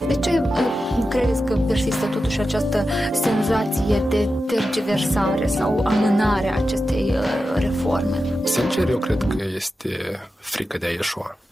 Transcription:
Already playing: analog synth bass B1, tine electric piano F3 A3 C4 D4 C5 D5, nylon-string guitar F4 A4 C5
0.11 kick
0.23 tine electric piano F4 F5, snare, closed hi-hat
0.43 kick, closed hi-hat
0.51 tine electric piano A5
0.55 nylon-string guitar F4, tine electric piano G4 G5, snare, clap, closed hi-hat
0.59 nylon-string guitar A4 C5
0.90 analog synth bass G1, kick, closed hi-hat
1.08 closed hi-hat
1.23 analog synth bass A#1, tine electric piano C4 C5, kick, closed hi-hat
1.56 tine electric piano D#3 G#3 C4, kick, closed hi-hat
1.76 kick, closed hi-hat
1.81 snare
1.91 snare, clap, closed hi-hat
2.24 analog synth bass G#1, kick, closed hi-hat
2.43 closed hi-hat
2.47 snare
2.57 tine electric piano D4 D5, closed hi-hat
2.91 tine electric piano F4 F5, snare, closed hi-hat
3.12 nylon-string guitar D#4 G#4 C5
3.22 tine electric piano D#3 G#3 C4 G4 G5, snare, clap, closed hi-hat
3.27 analog synth bass F1
3.47 analog synth bass F1
3.57 closed hi-hat
3.74 analog synth bass C2, kick, closed hi-hat
3.90 analog synth bass D2, tine electric piano C4 C5, kick, closed hi-hat
4.22 closed hi-hat
4.44 snare, closed hi-hat
4.57 snare, clap, closed hi-hat
4.78 snare
4.91 analog synth bass D2, tine electric piano E3 G3 C4, closed hi-hat
5.09 kick, closed hi-hat
5.14 snare
5.24 tine electric piano D4 D5, nylon-string guitar E4 G4 C5, closed hi-hat
5.45 kick
5.57 tine electric piano F#4 F#5, snare, closed hi-hat
5.77 kick, closed hi-hat
5.89 nylon-string guitar E4, tine electric piano G4 G5, snare, clap, closed hi-hat
5.93 nylon-string guitar G4 C5
6.24 analog synth bass F#1, kick, open hi-hat
6.42 closed hi-hat
6.56 analog synth bass G1, tine electric piano C4 C5, kick, closed hi-hat
6.89 kick, closed hi-hat
7.09 kick, closed hi-hat
7.14 snare
7.24 snare, clap, closed hi-hat
7.45 snare
7.57 analog synth bass F1, tine electric piano F3 A3 C4, kick, closed hi-hat
7.75 closed hi-hat
7.79 snare
7.89 tine electric piano D4 D5, closed hi-hat
8.24 snare, closed hi-hat
8.43 nylon-string guitar F4 A4 C5, closed hi-hat
8.55 tine electric piano C4 C5, snare, clap, closed hi-hat
8.59 analog synth bass E1
8.79 analog synth bass E1
8.90 closed hi-hat
9.07 analog synth bass F1, kick, closed hi-hat
9.20 tine electric piano G3 A3, kick, closed hi-hat
9.25 analog synth bass G1, tine electric piano B3 D4
9.29 tine electric piano F#4

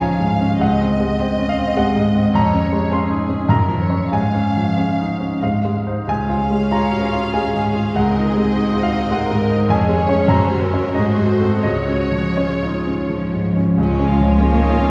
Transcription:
Already playing: grand piano C#2 C#4 D#4 A#5
0.00 grand piano F3 G#5, viola section C#4 G#4, violin section F5
0.20 grand piano G#2
0.41 grand piano C#4
0.59 grand piano C#2 F#5, violin section D#5
0.81 grand piano C4
1.00 grand piano G#3
1.19 grand piano C4, viola section C4 G#4, violin section D#5
1.39 grand piano C#4
1.49 grand piano F5
1.58 grand piano C4
1.76 grand piano G#3 F#5, viola section C4 G#4, violin section D#5
1.95 grand piano G#2
2.15 grand piano C4
2.34 grand piano F2 A#5, violin section C#5
2.53 grand piano C#4
2.72 grand piano G#3
2.92 grand piano C#4 C6, viola section C#4 G#4, violin section G#4 F5
3.10 grand piano D#4
3.29 grand piano C#4
3.49 grand piano F#2 A#5, viola section C#4 F#4, violin section A#4 F5
3.68 grand piano F3
3.82 violin section C#5
3.90 grand piano C#4 C#5
4.12 grand piano G#2 G#5, violin section F5
4.34 grand piano C#4
4.57 grand piano F3
4.77 grand piano C#4, viola section C#4 G#4, violin section F5
5.00 grand piano D#4
5.20 grand piano C#4
5.42 grand piano G#2 F5, viola section C4 G#4, violin section D#5
5.65 grand piano G#3
5.87 grand piano D#4 C5
6.07 grand piano C#2 G#5, viola section C#4 G#4, violin section F5
6.29 grand piano F4
6.50 grand piano G#3
6.71 grand piano F4 A#5, violin section C#5
6.92 grand piano F#4
7.04 violin section F4
7.13 grand piano F4
7.33 grand piano G#3 G#5, violin section G#4
7.54 grand piano G#2
7.75 grand piano F4
7.95 grand piano C#2 F#5, viola section C4, violin section A#4 D#5
8.16 grand piano D#4
8.26 violin section G#4
8.36 grand piano G#3
8.54 grand piano D#4, violin section F#4
8.74 grand piano F4
8.83 grand piano F5
8.93 grand piano D#4
9.11 grand piano G#3 F#5, violin section A#4
9.31 grand piano G#2
9.50 grand piano D#4
9.69 grand piano F2 G#5, viola section C#4 G#4, violin section G#4 C#5
9.89 grand piano G#3
9.98 violin section C#5
10.09 grand piano C#4 C#5
10.28 grand piano F#2 A#5, viola section F#4, violin section C5
10.50 grand piano F#3
10.62 violin section A#4
10.73 grand piano C#4 C#5
10.94 grand piano G#2 D#5, viola section A3, violin section G#4 C5
11.18 grand piano F#3
11.28 violin section C5
11.41 grand piano C4 A4
11.63 grand piano C#2 D#5, viola section G#3, violin section C#5
11.88 grand piano C#4
12.12 grand piano F3
12.37 grand piano C#4 C#5, viola section F4
12.62 grand piano D#4
12.87 grand piano C#4
13.09 cello section F3, grand piano F3
13.33 grand piano G#2
13.56 grand piano C#4
13.77 double bass section C#2, grand piano C#2, bassoon F3, cello section G#3, violin section C#4 C#5, french horn section C#4 F4, viola section F4 G#4, clarinet C#5, flute G#5
13.94 viola section C#5
14.00 grand piano C#4
14.09 violin section F4, viola section F5
14.21 grand piano F3
14.25 viola section C#5
14.40 cello section A#3, grand piano C#4, viola section G#4
14.56 viola section C#5
14.61 grand piano D#4
14.71 viola section F5
14.81 grand piano C#4
14.87 viola section C#5

